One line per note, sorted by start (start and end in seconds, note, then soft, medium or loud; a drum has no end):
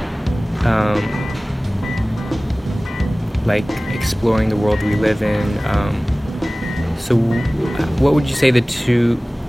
0.26 0.54 A1 loud
0.26 0.38 C3 medium
0.26 0.38 G3 medium
0.26 0.39 B3 loud
0.26 kick loud
0.26 closed hi-hat loud
0.26 muted conga medium
0.46 closed hi-hat soft
0.61 0.77 A1 medium
0.61 0.73 A2 medium
0.61 kick loud
0.61 snare soft
0.61 closed hi-hat medium
0.61 muted conga soft
0.80 0.89 C3 medium
0.80 0.89 G3 medium
0.80 0.89 B3 medium
0.80 closed hi-hat soft
0.94 1.07 A2 medium
0.94 1.11 C4 medium
0.94 1.12 G4 medium
0.94 1.12 B4 medium
0.94 snare loud
0.94 closed hi-hat medium
0.94 high conga medium
1.14 1.23 C3 medium
1.14 1.24 G3 medium
1.14 1.24 B3 medium
1.14 1.32 C4 medium
1.14 1.31 G4 medium
1.14 1.31 B4 medium
1.29 1.37 G3 soft
1.29 1.37 B3 soft
1.29 muted fingered electric bass stroke soft
1.29 closed hi-hat medium
1.29 low conga medium
1.49 1.61 C2 medium
1.49 closed hi-hat medium
1.64 1.79 G2 medium
1.64 closed hi-hat medium
1.82 1.92 C3 medium
1.82 1.92 G3 medium
1.82 1.92 B3 medium
1.82 2.00 C4 medium
1.82 2.00 G4 medium
1.82 1.99 B4 medium
1.97 2.09 A2 medium
1.97 2.13 A2 loud
1.97 kick medium
1.97 closed hi-hat medium
1.97 muted conga soft
1.97 low conga medium
2.17 2.26 C3 medium
2.17 2.26 G3 medium
2.17 2.26 B3 medium
2.17 2.30 C4 soft
2.17 2.30 G4 soft
2.17 2.30 B4 medium
2.17 closed hi-hat medium
2.31 2.48 C2 loud
2.31 2.40 G3 soft
2.31 2.40 B3 soft
2.31 snare loud
2.31 closed hi-hat medium
2.31 high conga medium
2.50 2.60 A2 medium
2.50 kick loud
2.50 closed hi-hat soft
2.50 high conga medium
2.65 2.82 G#1 medium
2.65 2.78 C3 medium
2.65 2.78 G3 medium
2.65 2.78 B3 medium
2.65 open hi-hat medium
2.65 high conga medium
2.85 3.03 C4 medium
2.85 3.02 G4 medium
2.85 3.02 B4 medium
2.85 closed hi-hat soft
3.00 3.28 A1 loud
3.00 3.12 C3 loud
3.00 3.12 G3 medium
3.00 3.12 B3 loud
3.00 kick loud
3.00 closed hi-hat medium
3.00 muted conga medium
3.19 closed hi-hat soft
3.34 3.50 A1 medium
3.34 3.46 A2 medium
3.34 kick loud
3.34 closed hi-hat medium
3.34 muted conga soft
3.52 3.62 C3 medium
3.52 3.62 G3 medium
3.52 3.63 B3 medium
3.52 closed hi-hat medium
3.68 3.80 A2 medium
3.68 3.85 C4 medium
3.68 3.85 G4 medium
3.68 3.86 C5 medium
3.68 snare loud
3.68 closed hi-hat medium
3.68 high conga medium
3.87 3.97 C3 medium
3.87 3.97 G3 medium
3.87 3.97 B3 medium
3.87 4.07 C4 medium
3.87 4.06 G4 medium
3.87 4.06 C5 medium
3.87 muted fingered electric bass stroke soft
3.87 closed hi-hat soft
4.02 4.19 G1 loud
4.02 4.11 G3 soft
4.02 4.11 B3 soft
4.02 kick medium
4.02 closed hi-hat medium
4.02 low conga medium
4.22 closed hi-hat medium
4.36 kick loud
4.36 closed hi-hat medium
4.36 low conga medium
4.55 4.65 C3 medium
4.55 4.65 G3 medium
4.55 4.65 B3 medium
4.71 4.83 A2 medium
4.71 4.93 C4 loud
4.71 4.94 G4 medium
4.71 4.94 B4 loud
4.71 muted fingered electric bass stroke soft
4.71 kick medium
4.71 closed hi-hat medium
4.71 muted conga medium
4.90 5.03 A1 medium
4.90 5.00 C3 medium
4.90 5.00 G3 medium
4.90 5.00 B3 medium
4.90 closed hi-hat soft
5.05 5.13 G3 soft
5.05 5.13 B3 soft
5.05 snare loud
5.05 closed hi-hat medium
5.05 high conga medium
5.24 5.37 A1 medium
5.24 5.34 A2 medium
5.24 5.42 C4 medium
5.24 5.42 G4 medium
5.24 5.42 B4 medium
5.24 high conga medium
5.40 5.55 C2 medium
5.40 5.52 C3 medium
5.40 5.52 G3 medium
5.40 5.52 B3 medium
5.40 open hi-hat medium
5.40 high conga medium
5.59 5.71 C#2 medium
5.59 5.73 C4 soft
5.59 5.72 G4 soft
5.59 5.72 B4 medium
5.59 closed hi-hat soft
5.74 6.02 D2 loud
5.74 5.86 C3 medium
5.74 5.86 E3 medium
5.74 5.86 F#3 medium
5.74 5.86 B3 loud
5.74 kick loud
5.74 closed hi-hat loud
5.74 muted conga medium
6.08 6.24 D2 loud
6.08 kick loud
6.08 snare soft
6.08 closed hi-hat medium
6.08 muted conga soft
6.27 6.36 C3 medium
6.27 6.37 E3 medium
6.27 6.37 F#3 medium
6.27 6.37 B3 medium
6.27 closed hi-hat soft
6.42 6.59 C4 medium
6.42 6.59 F#4 medium
6.42 6.60 B4 medium
6.42 snare loud
6.42 closed hi-hat medium
6.42 high conga medium
6.61 6.71 C3 medium
6.61 6.71 E3 medium
6.61 6.71 F#3 medium
6.61 6.71 B3 medium
6.61 6.80 C4 medium
6.61 6.79 F#4 medium
6.61 6.79 B4 medium
6.61 muted fingered electric bass stroke soft
6.76 6.92 E2 medium
6.76 6.84 F#3 soft
6.76 6.84 B3 soft
6.76 closed hi-hat medium
6.76 low conga medium
6.96 closed hi-hat medium
7.11 7.26 C3 medium
7.11 closed hi-hat medium
7.29 7.39 C3 medium
7.29 7.39 E3 medium
7.29 7.39 F#3 medium
7.29 7.39 B3 medium
7.29 7.49 C4 medium
7.29 7.49 F#4 medium
7.29 7.49 B4 medium
7.29 closed hi-hat soft
7.45 7.61 D3 loud
7.45 kick medium
7.45 closed hi-hat medium
7.45 muted conga soft
7.45 low conga medium
7.64 7.73 C3 medium
7.64 7.73 E3 medium
7.64 7.73 F#3 medium
7.64 7.73 B3 medium
7.64 7.78 C4 soft
7.64 7.78 F#4 medium
7.64 7.77 B4 medium
7.64 closed hi-hat soft
7.79 7.95 E2 medium
7.79 7.87 F#3 soft
7.79 7.87 B3 soft
7.79 snare loud
7.79 closed hi-hat medium
7.79 high conga medium
7.98 kick loud
7.98 closed hi-hat soft
7.98 high conga medium
8.12 8.29 C#2 medium
8.12 8.25 C3 medium
8.12 8.25 E3 medium
8.12 8.25 F#3 medium
8.12 8.25 B3 medium
8.12 open hi-hat medium
8.12 high conga medium
8.33 8.46 C4 medium
8.33 8.46 F#4 medium
8.33 8.46 B4 medium
8.33 closed hi-hat soft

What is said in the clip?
um, like exploring the world we live in. Um, so, what would you say the two